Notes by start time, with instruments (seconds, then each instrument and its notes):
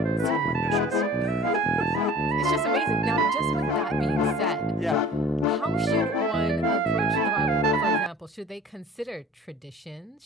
Already playing: tuba A1
0.05 clarinet C5
0.19 accordion A3 C4, clarinet B4
0.23 accordion E4 A4
0.30 clarinet B5
0.43 tuba E1
0.55 clarinet A5
0.69 accordion G#3 B3 E4 G#4, clarinet G#5
0.79 clarinet B4
0.91 accordion G#3 B3 E4 G#4, clarinet C5
1.03 clarinet D5
1.12 tuba B1
1.28 clarinet E5
1.42 accordion G#3 B3 E4 G#4, clarinet F5
1.54 clarinet G#5
1.64 tuba E1
1.81 clarinet A5
1.93 accordion G#3 B3 E4 G#4, clarinet B5
2.08 clarinet A5
2.17 tuba D2
2.31 clarinet B5
2.41 accordion A3 D4 F4 A4, clarinet C6
2.57 clarinet E5
2.63 accordion A3 D4 F4 A4, clarinet F5
2.76 clarinet G#5
2.86 tuba A1
3.03 clarinet A5
3.14 accordion A3 D4 F4 A4, clarinet B5
3.29 clarinet C6
3.39 tuba D2
3.54 clarinet F5
3.63 accordion A3, clarinet G#5
3.67 accordion D4 F4 A4, clarinet F5
3.79 clarinet G#5
3.84 clarinet F5
3.91 tuba D2, clarinet G#5
4.00 clarinet F5
4.10 clarinet G#5
4.15 accordion A3 D4 F4 A4, clarinet F5
4.25 clarinet G#5
4.31 clarinet F5
4.38 accordion A3 D4 F4 A4
4.59 tuba A1
4.90 accordion A3 D4 F4 A4
5.12 tuba D2
5.41 accordion A3 D4 F4 A4
5.62 tuba A1, clarinet E5
5.75 clarinet F5
5.87 accordion A3 C4 E4, clarinet D5
5.92 accordion A4
6.01 clarinet C5
6.13 accordion A3 C4 E4 A4, clarinet D5
6.22 clarinet E5
6.33 tuba E2, clarinet E5
6.49 clarinet D5
6.62 accordion A3 C4 E4 A4, clarinet F5
6.85 tuba A1, clarinet E5
6.99 clarinet G#5
7.13 accordion A3 C4 E4 A4, clarinet A5 B5
7.20 clarinet A5
7.24 clarinet G#5
7.37 tuba D2
7.48 clarinet F5
7.62 accordion A3 D4 F4 A4, clarinet A5
7.73 clarinet B5
7.82 accordion A3 D4 F4 A4, clarinet A5
7.95 clarinet G#5